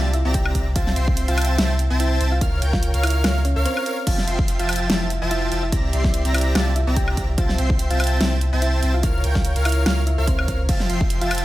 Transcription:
Already playing: C2 F4 F5
0.14 E4 E5, closed hi-hat
0.25 C2 C4 G4 D5 E5 A#5 A#6
0.34 G4 G5, kick, closed hi-hat
0.46 high woodblock
0.55 C2 C4 G4 D5 E5 A#5 A#6, kick, closed hi-hat
0.76 C2 C4 F4 C5 E5 F5 G5 A5 A6, kick, closed hi-hat
0.87 snare
0.96 C2 C4 C5 E5 G5 C6 C7, closed hi-hat
1.08 kick
1.17 closed hi-hat
1.28 C2 C4 F4 C5 E5 F5 G5 A5 A6, closed hi-hat
1.38 closed hi-hat, open hi-hat, high woodblock
1.45 closed hi-hat
1.58 C2 C4 E4 C5 E5 G5 A5 A6, snare, closed hi-hat
1.79 closed hi-hat
1.90 C2 C4 C5 E5 G5 A5 A6
2.00 E4 E5, closed hi-hat
2.21 C2 C4 C5 E5 G5 A5 A6, closed hi-hat
2.32 F4 F5
2.41 C#2 A#4 C#5 F5 F6, kick, closed hi-hat
2.62 C#2 A#4 C#5 G5 G6, closed hi-hat
2.73 F4 F5, kick, snare
2.83 closed hi-hat
2.94 C#2 A#4 C#5 F5 F6, closed hi-hat
3.03 E4 E5, closed hi-hat, open hi-hat, high woodblock
3.10 closed hi-hat
3.24 C#2 F4 A#4 C#5 F5 F6, snare, closed hi-hat, high woodblock
3.45 C#4 C#5, closed hi-hat
3.56 C#2 A#4 C#5 F5 F6
3.65 C4 C5, closed hi-hat
3.77 high woodblock
3.86 A#4 C#5 F5 F6, closed hi-hat
4.07 F1 F3 F4 E5 F5 G5 A5 A6, kick, closed hi-hat, crash
4.18 snare
4.27 F1 F3 F4 E5 G5 C6 C7, closed hi-hat
4.39 kick
4.48 closed hi-hat
4.59 F1 F3 F4 E5 F5 G5 A5 A6, closed hi-hat
4.69 closed hi-hat, open hi-hat, high woodblock
4.76 closed hi-hat
4.89 F1 F3 E4 F4 E5 G5 A5 A6, snare, closed hi-hat
5.10 closed hi-hat
5.21 F1 F3 F4 E5 G5 A5 A6
5.31 E4 E5, closed hi-hat
5.52 F1 F3 F4 E5 G5 A5 A6, closed hi-hat
5.63 E4 E5
5.72 C2 C4 G4 D5 E5 A#5 A#6, kick, closed hi-hat
5.93 C2 C4 G4 D5 E5 C6 C7, closed hi-hat
6.04 E4 E5, kick, snare
6.14 closed hi-hat
6.25 C2 C4 G4 D5 E5 A#5 A#6, closed hi-hat
6.34 E4 E5, closed hi-hat, open hi-hat, high woodblock
6.41 closed hi-hat
6.55 C2 C4 F4 G4 D5 E5 F5 A5 A6, snare, closed hi-hat, high woodblock
6.76 E4 E5, closed hi-hat
6.87 C2 C4 G4 D5 E5 A#5 A#6
6.96 G4 G5, kick, closed hi-hat
7.08 high woodblock
7.17 C2 C4 G4 D5 E5 A#5 A#6, kick, closed hi-hat
7.38 C2 C4 F4 C5 E5 F5 G5 A5 A6, kick, closed hi-hat
7.49 snare
7.58 C2 C4 C5 E5 G5 C6 C7, closed hi-hat
7.70 kick
7.79 closed hi-hat
7.90 C2 C4 F4 C5 E5 F5 G5 A5 A6, closed hi-hat
8.00 closed hi-hat, open hi-hat, high woodblock
8.07 closed hi-hat
8.20 C2 C4 E4 C5 E5 G5 A5 A6, snare, closed hi-hat
8.41 closed hi-hat
8.53 C2 C4 C5 E5 G5 A5 A6
8.62 E4 E5, closed hi-hat
8.83 C2 C4 C5 E5 G5 A5 A6, closed hi-hat
8.94 F4 F5
9.03 C#2 A#4 C#5 F5 F6, kick, closed hi-hat
9.24 C#2 A#4 C#5 G5 G6, closed hi-hat
9.35 F4 F5, kick, snare
9.45 closed hi-hat
9.56 C#2 A#4 C#5 F5 F6, closed hi-hat
9.65 E4 E5, closed hi-hat, open hi-hat, high woodblock
9.72 closed hi-hat
9.86 C#2 F4 A#4 C#5 F5 F6, snare, closed hi-hat, high woodblock
10.07 E4 E5, closed hi-hat
10.18 C#2 A#4 C#5 F5 F6
10.27 C4 C5, kick, closed hi-hat
10.39 high woodblock
10.48 C#2 A#4 C#5 F5 F6, kick, closed hi-hat
10.69 F1 F3 F4 E5 F5 G5 A5 A6, kick, closed hi-hat, crash
10.80 snare
10.90 F1 F3 F4 E5 G5 C6 C7, closed hi-hat
11.01 kick
11.10 closed hi-hat
11.21 F1 F3 F4 E5 F5 G5 A5 A6, closed hi-hat
11.31 closed hi-hat, open hi-hat, high woodblock
11.38 closed hi-hat

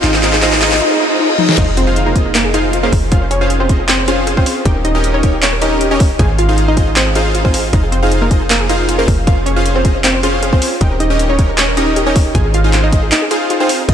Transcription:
Already playing: riser
0.04 G#1 D#4 F4 G#4 C5 D#5 F5, clap, closed hi-hat
0.14 G#4, clap
0.23 D#4 F4 G#4 C5 D#5 F5, clap, closed hi-hat
0.33 G#4, clap
0.42 D#4 F4 G#4 C5 D#5 F5, clap, closed hi-hat
0.52 G#4, clap
0.62 D#4 F4 G#4 C5 D#5 F5, clap, closed hi-hat
0.72 G#4, clap
0.81 D#4, reverse cymbal
0.91 G#4
1.00 D#4
1.10 G#4
1.19 D#4
1.30 G#4
1.39 D#4, high tom
1.49 G#4, snare
1.58 F1 D#4 F4 G#4 C5 D#5 F5, kick, closed hi-hat, crash, impact
1.68 G#4
1.77 C4 F4 C5, closed hi-hat
1.87 D#4 F4 G#4 C5 F5
1.96 closed hi-hat
2.06 A#3 D#4 A#4
2.16 D#4 F4 G#4 C5 D#5, kick, closed hi-hat
2.26 F4
2.35 A#3 A#4, clap, closed hi-hat
2.45 G#4
2.54 D#4 F4 G#4 C5 F5, closed hi-hat
2.73 F4, closed hi-hat
2.83 A#3 C#4 F4 G#4 A#4 C5 F5
2.92 F1 C5, kick, open hi-hat
3.11 C#4 F4 G#4 C5 F5, kick, closed hi-hat
3.22 C5
3.31 C#4 G#4 C#5, closed hi-hat
3.41 C#4 F4 G#4 C5 F5
3.50 closed hi-hat
3.60 C4 F4 C5
3.69 C#4 F4 G#4 C5 D#5, kick, closed hi-hat
3.80 G#4
3.88 C4 C5, clap, closed hi-hat
3.99 C5
4.08 C#4 F4 G#4 C5 F5, closed hi-hat
4.27 G#4, closed hi-hat
4.37 C4 C#4 F4 G#4 C5 F5, kick
4.46 C5, open hi-hat
4.65 D#1 C#4 D#4 G4 A#4 D#5 G5, kick, closed hi-hat
4.76 A#4
4.85 D#4 G4 D#5, closed hi-hat
4.95 C#4 D#4 G4 A#4 D#5
5.04 closed hi-hat
5.14 C#4 D#4 C#5
5.23 C#4 D#4 G4 A#4 C#5, kick, closed hi-hat
5.33 G4
5.42 C#4 C#5, clap, closed hi-hat
5.53 A#4
5.62 C#4 D#4 G4 A#4 D#5, closed hi-hat
5.81 G4, closed hi-hat
5.91 C#4 D#4 G4 A#4 C#5 D#5
6.00 A#4, kick, open hi-hat
6.19 G#1 D#4 F4 G#4 C5 F5 G#5, kick, closed hi-hat
6.30 G#4
6.39 F4 F5, closed hi-hat
6.49 D#4 F4 G#4 C5 F5
6.58 closed hi-hat
6.68 D#4 D#5
6.77 D#4 F4 G#4 C5 D#5, kick, closed hi-hat
6.87 F4
6.96 C4 C5, clap, closed hi-hat
7.06 G#4
7.15 D#4 F4 G#4 C5 F5, closed hi-hat
7.35 F4, closed hi-hat
7.45 C4 D#4 F4 G#4 C5 F5, kick
7.54 G#4, open hi-hat
7.73 F1 D#4 F4 G#4 C5 D#5 F5, kick, closed hi-hat
7.83 G#4
7.92 C4 F4 C5, closed hi-hat
8.03 D#4 F4 G#4 C5 F5
8.12 closed hi-hat
8.22 A#3 D#4 A#4
8.31 D#4 F4 G#4 C5 D#5, kick, closed hi-hat
8.41 G#4
8.50 A#3 A#4, clap, closed hi-hat
8.60 G#4
8.69 D#4 F4 G#4 C5 F5, closed hi-hat
8.89 F4, closed hi-hat
8.98 A#3 C#4 F4 G#4 A#4 C5 F5
9.08 F1 C5, kick, open hi-hat
9.27 C#4 F4 G#4 C5 F5, kick, closed hi-hat
9.37 C5
9.46 C#4 G#4 C#5, closed hi-hat
9.56 C#4 F4 G#4 C5 F5
9.66 closed hi-hat
9.76 C4 F4 C5
9.85 C#4 F4 G#4 C5 D#5, kick, closed hi-hat
9.95 C5
10.04 C4 C5, clap, closed hi-hat
10.14 C5
10.23 C#4 F4 G#4 C5 F5, closed hi-hat
10.43 G#4, closed hi-hat
10.53 C4 C#4 F4 G#4 C5 F5, kick
10.62 C5, open hi-hat
10.81 D#1 C#4 D#4 G4 A#4 D#5 G5, kick, closed hi-hat
10.91 A#4
11.00 D#4 G4 D#5, closed hi-hat
11.10 C#4 D#4 G4 A#4 D#5
11.19 closed hi-hat
11.30 C#4 D#4 C#5
11.39 C#4 D#4 G4 A#4 C#5, kick, closed hi-hat
11.49 A#4
11.58 C#4 C#5, clap, closed hi-hat
11.68 A#4
11.77 C#4 D#4 G4 A#4 D#5, closed hi-hat
11.96 G4, closed hi-hat
12.06 C#4 D#4 G4 A#4 C#5 D#5
12.16 A#4, kick, open hi-hat
12.35 G#1 D#4 F4 G#4 C5 F5 G#5, kick, closed hi-hat
12.45 G#4
12.54 F4 F5, closed hi-hat
12.64 D#4 F4 G#4 C5 F5
12.73 clap, closed hi-hat
12.84 D#4 D#5
12.92 D#4 F4 G#4 C5 D#5, kick, closed hi-hat
13.03 G#4
13.12 D#4 D#5, clap, closed hi-hat
13.22 G#4
13.31 D#4 F4 G#4 C5 F5, closed hi-hat
13.50 F4, closed hi-hat
13.60 C4 D#4 F4 G#4 C5 F5
13.69 C5, open hi-hat
13.89 F1 D#4 F4 G#4 C5 D#5 F5, kick, closed hi-hat, crash

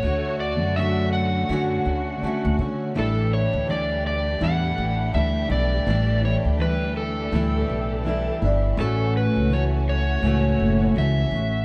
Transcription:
Already playing: A3 F#4 C#5
0.02 D2 D3 A3 F#4
0.40 D5
0.61 F#2
0.76 D3 A3 C#4 F#4 E5
1.13 F#5
1.49 F#2 D3 A3 C#4 F#4
1.85 D2
2.22 D3 A3 C#4 F#4, muted upright bass stroke
2.45 D2
2.58 D3 A3 C#4 F#4
2.94 A1 A2 E3 G3 A3 D4 E4 G4
2.99 A4
3.33 C#5
3.53 D2
3.67 E3 G3 D4 E4 D5
4.07 D5
4.40 E2 A2 E3 G3 D4 E4 F#5
4.78 A1
5.13 D2 E3 G3 D4 E4 E5
5.49 B1 G3 D4 E4 D5
5.86 A1 A2 E3 G3 D4 E4
6.22 G3 D4 E4 C#5
6.45 D2
6.58 E3 G3 D4 E4 B4
6.97 A4
7.32 D2 A2 E3 G3 D4 E4
7.69 B1
8.04 E3 G3 D4 E4
8.42 G1 G3 D4 E4
8.76 A1 A2 E3 A3 C#4 F#4
8.81 A4
9.17 B4
9.36 C#2
9.50 E3 A3 C#4 F#4 C#5
9.89 C#5
10.22 C#2 A2 E3 A3 C#4 F#4
10.60 F#1
10.95 C#2 E3 A3 C#4 F#4 E5
11.31 A1 C#4 F#4
11.35 A3

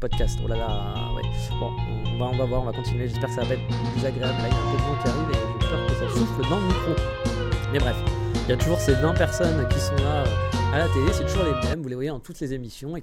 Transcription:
0.12 A#1 F4 G#4
0.55 F#4 A#4
0.68 A#1 F4 G#4
0.95 A#2 F#4 A#4
1.22 A#1 G#4 C5
1.49 A#1 F#4 A#4
1.77 A#1 F4 G#4
2.04 A#1 G#4 C5
2.32 A#1 F4 G#4
2.73 F#4 A#4
2.86 A#1 F4 G#4
3.13 A#2 F#4 A#4
3.41 A#1 G#4 C5, snare
3.68 A#1 F#4 A#4, snare
3.83 snare
3.96 A#1 F4 G#4, snare
4.23 A#1 F#4 A#4 F5, snare
4.38 snare
4.51 A#1 A#2 F3 A#3 C#4 F4 C#6, kick, crash, tambourine
4.78 A#3 C#4 F4 F#4 A#4, kick, closed hi-hat, tambourine
5.05 A#1 F3 A#3 C#4 F4, snare, closed hi-hat, tambourine
5.33 A#2 A#3 C#4 F4 F#4 A#4 C#5, kick, closed hi-hat, tambourine
5.61 A#1 A#2 F3 A#3 C#4 F4 A#4 C5 C#5, kick, closed hi-hat
5.88 A#1 F4 G#4 C5, kick, closed hi-hat, tambourine
6.15 A#1 F3 A#3 C#4 F4 A#4, snare, closed hi-hat, tambourine
6.42 A#1 A#3 C#4 F4 A#4 C#5, open hi-hat, tambourine
6.69 G#1 G#2 D#3 F3 G#3 C4 F4 C5 D#6, kick, closed hi-hat, tambourine
6.97 F3 G#3 C4 F4 G#4, kick, closed hi-hat, tambourine
7.24 G#1 F3 G#3 C4 F4, snare, closed hi-hat, tambourine
7.43 A#4
7.51 G#2 F3 G#3 C4 F4 G#4, kick, closed hi-hat, tambourine
7.79 G#1 G#2 D#3 F3 G#3 C4 F4 G#4 C5, kick, closed hi-hat
8.06 G#1 F3 G#3 C4 F4 F#4 A#4, kick, closed hi-hat, tambourine
8.33 G#1 F3 G#3 C4 F4 G#4, snare, closed hi-hat, tambourine
8.60 G#1 F3 G#3 C4 F4 D#5, kick, open hi-hat
8.87 F#1 F#2 C#3 F#3 A#3 C#4 F#4 F#6, kick, closed hi-hat, tambourine
9.14 F#3 A#3 C#4 F#4 A#4, kick, closed hi-hat, tambourine
9.42 F#1 F#3 A#3 C#4 F#4, snare, closed hi-hat, tambourine
9.69 F#2 F#3 A#3 C#4 F#4 A#4 C#5, kick, closed hi-hat, tambourine
9.97 F#1 F#2 C#3 F#3 A#3 C#4 F#4 A#4 C5 C#5, kick, closed hi-hat
10.24 F#1 F#3 A#3 C#4 F#4 G#4 C5, kick, closed hi-hat, tambourine
10.51 F#1 F#3 A#3 C#4 F#4 A#4, snare, closed hi-hat, tambourine
10.78 F#1 F#3 A#3 C#4 F#4 A#4 C#5, open hi-hat
11.06 D#2 D#3 A#3 D#4 F#4 C#5 F6, kick, closed hi-hat, tambourine
11.34 A#3 D#4 F#4 A#4 D#5, kick, closed hi-hat, tambourine
11.61 D#2 D#3 A#3 D#4 F#4, snare, closed hi-hat, tambourine

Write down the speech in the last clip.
podcast. Oh là là, ouais. Bon, on va, on va voir, on va continuer, j'espère que ça va pas être désagréable, mais là il y a un peu de vent qui arrive et j'ai peur que ça souffle dans le micro. Mais bref, il y a toujours ces 20 personnes qui sont là à la télé, c'est toujours les mêmes, vous les voyez dans toutes les émissions et